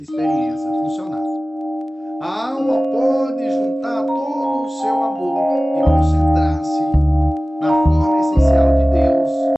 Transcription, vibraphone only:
0.08 2.57 D#4 medium
0.13 2.60 D5 medium
0.18 2.63 F5 medium
0.23 2.65 G5 medium
2.58 5.43 C#4 medium
2.63 5.46 C5 medium
2.68 5.35 D#5 medium
2.73 5.14 F5 medium
4.08 4.41 A#5 medium
4.44 4.63 G#5 medium
4.64 4.78 G#5 medium
4.80 5.13 G5 medium
5.15 5.34 F5 medium
5.36 5.50 D#5 medium
5.47 5.85 C#4 soft
5.47 5.86 C5 soft
5.47 5.84 C#5 medium
5.53 5.87 D#5 soft
5.53 5.86 F5 medium
5.83 7.21 D#4 medium
5.83 7.22 D5 medium
5.88 7.24 F5 medium
5.88 7.25 G5 medium
7.61 8.31 D#4 medium
7.61 8.33 D5 medium
7.67 8.34 F5 medium
7.67 8.35 A#5 medium
8.33 9.56 C#4 medium
8.33 9.56 C5 medium
8.38 9.56 D#5 medium
8.38 8.46 E5 medium
8.47 9.56 F5 medium

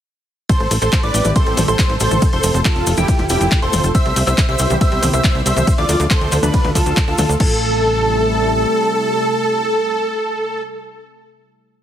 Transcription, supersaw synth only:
0.49 0.76 A4 medium
0.49 0.76 C5 loud
0.82 1.00 A4 medium
0.82 1.00 C5 medium
1.03 1.30 B4 medium
1.03 1.30 D5 loud
1.36 1.63 A4 medium
1.36 1.63 C5 medium
1.68 1.95 A4 medium
1.68 1.95 C5 medium
2.00 2.28 A4 medium
2.00 2.28 C5 medium
2.33 2.60 A4 medium
2.33 2.60 C5 loud
2.65 2.92 F4 medium
2.65 2.92 A4 medium
2.98 3.25 E4 medium
2.98 3.25 G4 loud
3.30 3.57 E4 medium
3.30 3.57 G4 loud
3.62 3.89 A4 medium
3.62 3.89 C5 loud
3.95 4.22 C5 medium
3.95 4.22 E5 loud
4.27 4.45 C5 medium
4.27 4.45 E5 medium
4.49 4.76 C5 medium
4.49 4.76 E5 loud
4.81 5.08 C5 medium
4.81 5.08 E5 loud
5.13 5.41 C5 medium
5.13 5.40 E5 medium
5.46 5.73 C5 medium
5.46 5.73 E5 medium
5.78 6.05 F4 medium
5.78 6.05 D5 loud
6.11 6.38 A4 medium
6.11 6.38 C5 loud
6.43 6.70 D4 medium
6.43 6.70 B4 loud
6.75 7.02 F4 medium
6.75 7.02 A4 loud
7.08 7.35 F4 medium
7.08 7.35 A4 loud
7.40 10.61 A4 loud

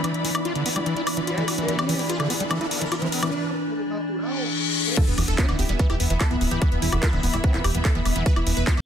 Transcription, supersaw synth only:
4.97 5.03 A4 loud
5.08 5.13 B3 medium
5.18 5.23 B3 medium
5.28 5.34 A4 loud
5.38 5.44 B3 medium
5.49 5.54 B3 medium
5.59 5.65 G4 loud
5.69 5.75 B3 medium
5.79 5.85 B3 medium
5.90 5.95 G4 loud
6.00 6.06 B3 medium
6.10 6.16 B3 medium
6.21 6.26 A4 loud
6.31 6.36 B3 medium
6.41 6.47 B3 medium
6.51 6.57 G4 loud
6.62 6.67 B3 medium
6.72 6.78 B3 medium
6.82 6.88 E4 medium
6.92 6.98 B3 medium
7.03 7.08 E4 medium
7.13 7.19 B3 medium
7.23 7.29 B3 medium
7.34 7.39 E4 medium
7.44 7.49 B3 medium
7.54 7.60 B3 medium
7.64 7.70 G4 medium
7.75 7.80 B3 medium
7.85 7.91 A4 medium
7.95 8.01 B3 medium
8.06 8.11 B3 medium
8.16 8.21 B3 medium
8.26 8.32 B4 loud
8.36 8.42 E4 medium
8.47 8.52 E4 medium
8.57 8.62 B4 loud
8.67 8.73 E4 medium
8.77 8.80 E4 medium

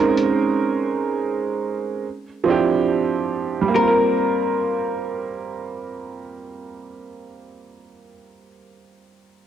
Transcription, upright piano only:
0.00 1.29 G#3 medium
0.00 1.30 C4 medium
0.00 1.31 C#4 medium
0.00 1.32 D#4 medium
0.00 1.32 A#4 medium
0.00 0.16 C5 medium
2.44 3.42 F3 medium
2.44 3.43 C4 medium
2.44 3.44 D4 medium
2.48 3.45 E4 medium
2.48 3.46 G4 medium
3.61 8.08 G3 medium
3.68 8.15 A#3 medium
3.75 8.21 C4 medium
3.81 8.28 F4 medium
3.87 8.34 A#4 medium

